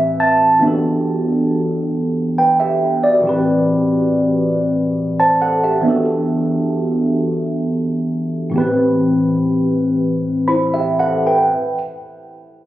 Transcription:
0.00 0.57 A2 medium
0.00 0.58 E3 medium
0.00 0.59 C4 medium
0.00 0.60 G4 medium
0.00 0.61 B4 medium
0.00 0.16 E5 medium
0.20 0.60 A5 medium
0.59 3.18 E3 medium
0.59 3.18 B3 medium
0.59 3.19 D4 medium
0.64 2.34 F#4 medium
0.64 2.34 G4 medium
0.64 2.35 A4 medium
2.38 2.58 B4 soft
2.38 2.58 G5 soft
2.60 3.01 G4 soft
2.60 3.00 E5 medium
3.04 3.44 F#4 soft
3.04 3.44 D5 medium
3.21 5.79 A2 medium
3.21 5.80 E3 medium
3.25 5.81 C4 medium
3.25 4.96 G4 medium
3.29 4.97 B4 medium
5.20 5.40 C5 soft
5.20 5.40 A5 soft
5.42 5.62 A4 medium
5.42 5.62 F#5 medium
5.64 5.87 G4 soft
5.64 6.04 E5 medium
5.81 8.47 E3 medium
5.81 8.48 B3 medium
5.81 8.49 D4 medium
5.86 8.49 F#4 medium
5.86 8.50 G4 medium
5.86 8.51 A4 medium
8.50 11.47 A2 medium
8.50 11.48 E3 medium
8.50 8.60 B3 soft
8.56 10.45 G4 medium
8.56 10.46 B4 medium
8.60 11.53 C4 medium
10.48 10.72 E4 soft
10.48 10.72 C5 soft
10.48 10.96 B5 soft
10.74 10.98 G4 soft
10.74 10.98 E5 soft
10.99 11.25 A4 soft
10.99 11.24 F#5 medium
11.27 11.78 B4 soft
11.27 11.78 G5 soft

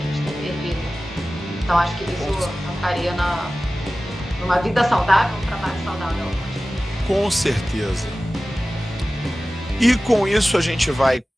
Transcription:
0.00 0.21 D2 loud
0.00 0.71 D3 medium
0.00 0.71 A3 loud
0.00 0.72 D4 loud
0.04 crash medium
0.26 0.44 D3 loud
0.26 snare loud
0.26 crash medium
0.49 0.66 D2 loud
0.49 crash medium
0.71 1.06 A1 medium
0.71 1.83 A2 medium
0.71 1.84 E3 loud
0.71 1.83 A3 loud
0.71 kick loud
0.71 crash medium
0.94 crash medium
1.16 1.33 E2 loud
1.16 snare loud
1.16 crash medium
1.39 1.57 G2 loud
1.39 crash medium
1.61 1.96 A1 medium
1.61 kick loud
1.61 crash medium
1.84 2.05 A2 medium
1.84 2.06 E3 medium
1.84 2.05 A3 medium
1.84 crash medium
2.06 2.24 A1 loud
2.06 2.27 A2 medium
2.06 2.28 E3 medium
2.06 2.29 A3 loud
2.06 snare loud
2.06 crash loud
2.29 2.46 G1 medium
2.29 3.17 G2 medium
2.29 3.17 D3 medium
2.29 3.19 G3 medium
2.29 kick loud
2.29 crash loud
2.51 2.68 G1 medium
2.51 crash medium
2.74 2.91 G1 medium
2.74 crash medium
2.97 3.14 G1 medium
2.97 snare loud
2.97 crash medium
3.18 3.36 D2 loud
3.18 3.85 D3 medium
3.18 3.86 A3 loud
3.18 3.86 D4 loud
3.18 kick loud
3.18 crash loud
3.41 3.58 D2 medium
3.41 crash medium
3.63 3.81 A1 medium
3.63 kick medium
3.63 crash medium
3.86 4.04 A#1 loud
3.86 4.30 A#2 loud
3.86 4.30 F3 loud
3.86 4.31 A#3 loud
3.86 snare loud
3.86 crash medium
4.08 4.26 G#1 medium
4.08 snare medium
4.19 floor tom medium
4.31 4.52 A1 medium
4.31 4.53 A2 medium
4.31 4.53 E3 medium
4.31 4.53 A3 loud
4.31 kick loud
4.31 open hi-hat medium
4.53 4.74 A1 medium
4.53 4.72 A2 medium
4.53 4.72 E3 medium
4.53 open hi-hat medium
4.76 4.97 C2 loud
4.76 4.98 C3 medium
4.76 4.98 G3 loud
4.76 4.98 C4 loud
4.76 snare loud
4.76 open hi-hat medium
4.98 5.40 A1 loud
4.98 5.43 A2 medium
4.98 5.43 E3 loud
4.98 5.43 A3 loud
4.98 kick loud
4.98 open hi-hat medium
5.21 open hi-hat medium
5.43 5.64 D2 loud
5.43 5.65 D3 medium
5.43 5.66 A3 medium
5.43 5.66 D4 loud
5.43 kick loud
5.43 open hi-hat medium
5.65 6.07 E2 loud
5.65 6.10 E3 loud
5.65 6.10 B3 loud
5.65 6.11 E4 loud
5.65 snare loud
5.65 open hi-hat loud
5.78 snare soft
5.88 open hi-hat medium
6.10 6.31 G2 medium
6.10 6.33 G3 medium
6.10 6.33 D4 medium
6.10 6.33 G4 loud
6.10 kick loud
6.10 open hi-hat medium
6.33 6.75 C2 medium
6.33 6.77 C3 medium
6.33 6.78 G3 loud
6.33 6.78 C4 loud
6.33 kick loud
6.33 open hi-hat medium
6.55 snare medium
6.55 open hi-hat medium
6.77 6.99 A1 loud
6.77 7.00 A2 medium
6.77 7.00 E3 loud
6.77 7.01 A3 loud
6.77 kick loud
6.77 crash loud
7.00 7.42 E2 medium
7.00 7.44 E3 medium
7.00 7.45 B3 medium
7.00 7.45 E4 loud
7.00 kick loud
7.23 open hi-hat medium
7.44 7.66 A#1 loud
7.44 7.66 A#2 medium
7.44 7.67 F3 loud
7.44 7.67 A#3 loud
7.44 snare loud
7.44 open hi-hat medium
7.67 7.89 A1 medium
7.67 7.88 A2 medium
7.67 7.89 E3 medium
7.67 7.90 A3 medium
7.67 kick loud
7.67 open hi-hat medium
7.89 8.11 A1 medium
7.89 8.11 A2 medium
7.89 8.12 E3 medium
7.89 8.13 A3 loud
7.89 kick loud
7.89 open hi-hat medium
8.12 8.33 A1 medium
8.12 8.31 A2 medium
8.12 8.31 E3 medium
8.12 open hi-hat medium
8.34 8.56 C2 loud
8.34 8.56 C3 medium
8.34 8.57 G3 loud
8.34 8.57 C4 loud
8.34 snare loud
8.34 open hi-hat medium
8.56 8.99 A1 loud
8.56 9.01 A2 loud
8.56 9.01 E3 loud
8.56 9.01 A3 loud
8.56 kick loud
8.56 open hi-hat medium
8.79 open hi-hat medium
9.01 9.23 D2 loud
9.01 9.24 D3 medium
9.01 9.24 A3 loud
9.01 9.24 D4 loud
9.01 kick loud
9.01 open hi-hat medium
9.24 9.66 E2 loud
9.24 9.69 E3 loud
9.24 9.69 B3 loud
9.24 9.69 E4 loud
9.24 snare loud
9.24 open hi-hat loud
9.37 snare soft
9.48 open hi-hat medium
9.69 9.91 G2 medium
9.69 9.91 G3 medium
9.69 9.92 D4 medium
9.69 9.92 G4 loud
9.69 kick loud
9.69 open hi-hat medium
9.92 10.34 C2 medium
9.92 10.37 C3 medium
9.92 10.37 G3 loud
9.92 10.38 C4 loud
9.92 kick loud
9.92 open hi-hat medium
10.14 snare loud
10.14 open hi-hat medium
10.36 10.79 A#1 loud
10.36 10.81 A#2 loud
10.36 10.81 F3 loud
10.36 10.82 A#3 loud
10.36 kick loud
10.36 crash loud
10.82 11.03 A1 loud
10.82 11.04 A2 medium
10.82 11.04 E3 medium
10.82 11.04 A3 medium
10.82 kick loud
10.82 open hi-hat medium
11.03 11.17 D#2 loud
11.03 11.17 D#3 medium
11.03 11.17 A#3 loud
11.03 11.17 D#4 loud
11.03 snare loud
11.03 open hi-hat medium

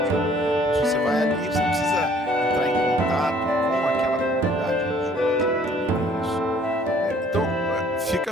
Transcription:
0.00 0.12 C3 medium
0.10 1.99 D3 medium
0.10 0.84 D4 medium
0.10 0.34 A4 medium
0.10 frame drum medium
0.34 0.81 A4 loud
0.83 1.09 B3 medium
0.83 1.33 D5 loud
1.07 1.32 A3 medium
1.07 frame drum soft
1.30 2.26 D4 medium
1.30 frame drum medium
1.54 1.78 F#5 loud
1.54 frame drum medium
1.78 2.04 A5 loud
2.03 2.26 G5 medium
2.26 2.94 B2 medium
2.26 3.01 D4 medium
2.26 2.73 F#5 loud
2.51 frame drum soft
2.74 2.98 F#5 loud
2.74 frame drum medium
2.98 3.73 A2 medium
2.98 4.42 C4 medium
2.98 3.21 E5 loud
2.98 frame drum medium
3.22 3.46 E5 medium
3.47 3.70 D5 medium
3.71 4.45 C3 medium
3.71 4.18 E5 loud
3.95 frame drum soft
4.19 4.42 C5 medium
4.19 frame drum soft
4.42 5.17 D3 medium
4.42 5.14 D4 medium
4.42 4.49 D5 medium
4.42 frame drum medium
4.67 4.92 C5 medium
4.91 5.15 A4 medium
5.15 5.88 B2 medium
5.15 5.42 D4 medium
5.15 5.62 B4 medium
5.40 5.66 E4 medium
5.40 frame drum medium
5.64 5.90 D4 medium
5.64 frame drum soft
5.88 7.08 A2 medium
5.88 7.15 C4 medium
5.88 6.58 A4 medium
5.88 frame drum medium
6.62 6.85 E5 medium
6.86 7.12 D5 medium
6.86 frame drum soft
7.10 8.06 C5 medium
7.10 frame drum soft
7.34 8.08 C3 medium
7.34 8.03 E4 medium
7.34 frame drum medium
8.06 8.24 D3 medium
8.06 8.24 E4 medium
8.06 8.24 C5 medium

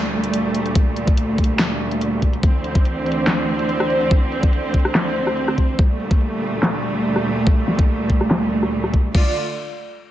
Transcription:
0.00 5.75 D2 medium
0.00 2.40 A#2 medium
0.00 2.40 G3 medium
0.00 2.39 A3 medium
0.24 closed hi-hat medium
0.34 closed hi-hat medium
0.55 closed hi-hat medium
0.66 closed hi-hat soft
0.75 kick loud
0.75 closed hi-hat medium
0.96 closed hi-hat soft
1.07 kick loud
1.07 closed hi-hat soft
1.17 closed hi-hat medium
1.38 kick medium
1.38 closed hi-hat soft
1.44 closed hi-hat medium
1.59 snare loud
1.59 clap medium
1.59 closed hi-hat medium
1.91 closed hi-hat soft
2.01 closed hi-hat medium
2.22 kick medium
2.22 closed hi-hat soft
2.33 closed hi-hat soft
2.43 5.76 D3 medium
2.43 5.76 E3 medium
2.43 5.76 C4 medium
2.43 kick loud
2.43 closed hi-hat medium
2.64 closed hi-hat soft
2.75 kick loud
2.75 closed hi-hat soft
2.85 closed hi-hat medium
3.06 closed hi-hat soft
3.12 closed hi-hat medium
3.27 snare loud
3.27 clap medium
3.27 closed hi-hat medium
3.59 closed hi-hat soft
3.69 closed hi-hat medium
3.80 cross-stick medium
3.90 closed hi-hat soft
4.01 closed hi-hat soft
4.11 kick loud
4.11 closed hi-hat medium
4.32 closed hi-hat soft
4.43 kick loud
4.43 closed hi-hat soft
4.53 closed hi-hat medium
4.74 kick medium
4.74 closed hi-hat soft
4.79 closed hi-hat medium
4.85 cross-stick medium
4.95 snare loud
4.95 clap medium
4.95 closed hi-hat medium
5.27 cross-stick medium
5.27 closed hi-hat medium
5.37 closed hi-hat medium
5.48 cross-stick medium
5.58 kick medium
5.58 closed hi-hat medium
5.69 closed hi-hat soft
5.79 9.11 D2 medium
5.79 9.11 A#2 medium
5.79 9.11 G3 medium
5.79 9.11 A3 medium
5.79 kick loud
5.79 closed hi-hat medium
6.00 closed hi-hat medium
6.11 kick loud
6.11 closed hi-hat soft
6.21 closed hi-hat medium
6.42 closed hi-hat soft
6.47 closed hi-hat medium
6.63 snare loud
6.63 clap medium
6.63 closed hi-hat medium
6.95 closed hi-hat medium
7.05 closed hi-hat medium
7.16 cross-stick medium
7.26 closed hi-hat medium
7.37 closed hi-hat soft
7.47 kick loud
7.47 closed hi-hat medium
7.68 snare medium
7.68 closed hi-hat medium
7.79 kick loud
7.89 closed hi-hat medium
8.10 kick medium
8.10 closed hi-hat soft
8.15 closed hi-hat medium
8.21 cross-stick medium
8.31 snare loud
8.31 clap medium
8.31 closed hi-hat medium
8.63 cross-stick medium
8.63 closed hi-hat medium
8.73 closed hi-hat medium
8.84 cross-stick medium
8.94 kick medium
9.05 closed hi-hat soft
9.15 9.34 D3 medium
9.15 9.34 A3 medium
9.15 9.34 F4 medium
9.15 9.34 D5 medium
9.15 kick loud
9.15 crash medium

